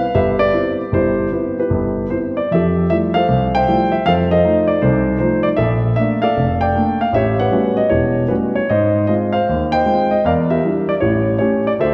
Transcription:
Already playing: B4 F5
0.15 G1 G4 B4 E5
0.39 G4 B4 D5
0.53 B3 C4 E4
0.92 G1 E4 G4 C5
1.32 B3 C4 E4
1.59 E4 G4 B4
1.70 G1
2.10 B3 C4 E4 C5
2.37 D5
2.51 F2 G4 A4 E5
2.90 F3 G3 A3 E4 E5
3.14 A4 C5 F5
3.28 C2
3.55 C5 E5 G5
3.68 F3 G3 A3 E4
3.92 E5
4.06 F2 A4 C5 F5
4.31 A4 C5 D#5
4.44 F3 A3 D#4
4.67 D5
4.82 C2 D#4 A4 C5
5.19 F3 A3 D#4 C5
5.43 D5
5.57 A#1 A4 E5
5.96 A3 A#3 D4 E5
6.22 A4 D5 F5
6.37 F1
6.61 D5 G5
6.75 A3 A#3 D4
7.01 F5
7.13 A1 G4 C#5 E5
7.40 B4 C#5 F#5
7.51 G3 A3 B3 C#4 F#4
7.77 D#5
7.90 E1 E4 G4 C#5
8.28 G3 A3 B3 C#4 F#4 B4
8.55 C#5
8.70 G#2 C5 D#5
9.07 G#3 C4 F4 D#5
9.33 C5 F5
9.49 D#2
9.72 C5 D#5 G5
9.86 G#3 C4 F4
10.11 D#5
10.25 E2 A#4 D5 F5
10.50 G4 A#4 E5
10.64 G3 D4 E4
10.89 D5
11.00 A1 E4 G4 C#5
11.39 A3 C#4 G4 C#5
11.67 D5
11.79 D2 A4 C5 E5

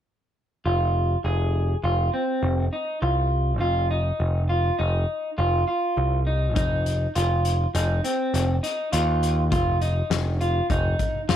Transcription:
0.66 F1 F4
1.24 F1 G#4
1.84 F1 F4
2.14 C4
2.43 F1
2.73 D#4
3.02 C2 F4
3.61 F1 F4
3.91 D#4
4.20 F1
4.49 F4
4.79 F1 D#4
5.38 F1 F4
5.68 F4
5.97 C2
6.27 D#4
6.56 F1 D#4, kick, closed hi-hat
6.86 closed hi-hat
7.15 F1 F4, closed hi-hat
7.45 closed hi-hat
7.75 F1 D#4, closed hi-hat
8.04 C4, closed hi-hat
8.34 F1, closed hi-hat
8.63 D#4, closed hi-hat
8.92 D#2 F4, closed hi-hat
9.23 closed hi-hat
9.52 F1 F4, kick, closed hi-hat
9.82 D#4, closed hi-hat
10.10 F1, snare, closed hi-hat
10.41 F4, closed hi-hat
10.70 F1 D#4, kick, closed hi-hat
10.99 kick, closed hi-hat
11.29 F1 F4, snare, closed hi-hat

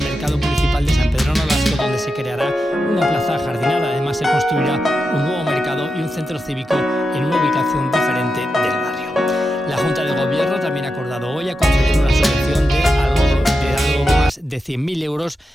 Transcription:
Already playing: F3 G#3 C#4
0.27 C#2, closed hi-hat
0.43 F4, snare
0.58 C#2, kick, closed hi-hat
0.88 D#2 D#4, kick, closed hi-hat
1.19 C#2, snare, clap, closed hi-hat
1.35 snare
1.50 B1 C#4, snare, open hi-hat
1.66 snare
1.79 G#4 D#5
2.41 F4 C#5
2.72 F3 G#3 C#4
3.02 G#4 F5
3.63 G#4 F5
4.24 A#4 F#5
4.56 F#3 A#3 D#4
4.85 F#4 D#5
5.47 F#4 D#5
6.71 F#3 B3 D#4 F#4 C#5
7.32 D#4 B4
7.93 F#3 B3 D#4 F#4 D#5
8.54 F#4 D#5
9.16 F#3 A#3 C#4 F#4 C#5
9.78 F#4 C#5
10.09 F#3 A#3 C#4
10.39 F#4 C#5
11.62 C#2 F3 G#3 C#4 G#4 D#5, kick, open hi-hat
11.94 kick, open hi-hat
12.09 C#2 D#4
12.23 C#2 C#4 F4 C#5, snare, clap, open hi-hat
12.55 C#2, kick, open hi-hat
12.71 F4
12.84 C#2 G#4 F5, kick, clap, open hi-hat
13.15 D#2 F3 G#3 C#4 D#4, kick, open hi-hat
13.45 C#2 G#4 F5, snare, clap, open hi-hat
13.78 C#2 C#4, open hi-hat
14.07 D#2 F#3 A#3 C#4 D#4 A#4 F#5, kick, open hi-hat

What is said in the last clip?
mercado municipal de San Pedro Nolasco, donde se creará una plaza Además, se construirá un nuevo mercado y un centro cívico en una ubicación diferente del barrio. La Junta de Gobierno también ha acordado hoy a conceder una subvención de algo, de algo más de 100.000 euros